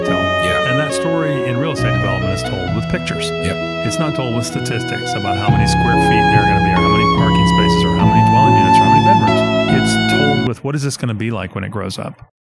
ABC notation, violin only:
X:1
M:3/4
L:1/16
Q:1/4=71
K:C#m
V:1 name="Violin"
d4 c4 d2 e f | e8 f4 | g6 c'2 b4 | a6 e2 f4 |]